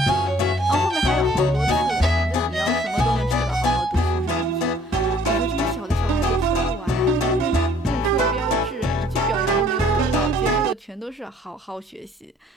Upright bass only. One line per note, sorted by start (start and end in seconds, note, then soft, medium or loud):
0.06 0.84 F#2 loud
1.03 1.29 B1 loud
1.35 1.63 C#2 medium
1.67 1.96 D#2 medium
2.00 2.78 E2 loud
2.98 3.76 B1 loud
3.94 4.73 E2 loud
4.92 5.71 A1 loud
5.90 6.68 E1 loud
6.87 7.40 B1 loud
7.52 7.79 E2 medium
7.85 8.63 A1 medium
8.82 9.61 E1 medium
9.79 10.57 E1 loud